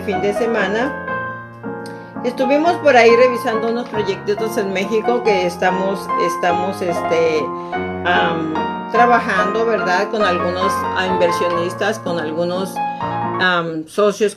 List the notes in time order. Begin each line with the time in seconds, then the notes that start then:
Already playing: F#2 F#3 A#3 C#4 C#5
0.12 D#2 F#3 B3 D#4 F#5
0.36 D#5
0.46 B4
0.57 F2 F3 A3 D#4 C#5
0.81 C5
1.07 A#2 C5
1.63 F3 A#3 C#4 A#4
2.14 F3 A#3 C#4
2.42 G#4 G#5
2.64 A#2 A#4 A#5
3.08 F3 A#3 C#4 C5 C6
3.53 F3 A#3 C#4 C#5 C#6
3.94 C#2 A#4 A#5
4.37 F3 A#3 F4 F5
4.83 F3 A#3 F4
5.04 F#4 F#5
5.25 F2 G#4 G#5
5.67 F3 C4 F4 A#4 A#5
6.09 F3 C4 F4 C5 C6
6.49 G#2 G#4 G#5
6.88 F3 C4 F4 F5
6.96 D#5
7.04 F4 F5
7.35 F3 C4 F4
7.72 F#2 F#4 F#5
8.14 F#3 A#3 D#4 G#4 G#5
8.55 F#3 A#3 D#4 A#4 A#5
8.95 F2 C5 C6
9.36 A3 C4 F4 D#5 D#6
9.78 A3 C4 F4 F5 F6
10.20 F#2 D#5 D#6
10.39 C#5 C#6
10.61 F#3 A#3 C#4 C5 C6
10.84 A#4 A#5
11.06 A2 F3 C4 D#4 A4 A5
11.29 C5 C6
11.53 A#2 C#5 C#6
12.05 F3 A#3 C#4
12.54 F3 A#3 C#4
12.76 G#5
13.00 A#1 A#2 A#5
13.11 G#5
13.21 F3 A#3 F4 A#5
13.34 C#6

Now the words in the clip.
fin de semana estuvimos por ahí revisando unos proyectos en México que estamos, estamos, este, trabajando, ¿verdad? Con algunos ah, inversionistas, con algunos socios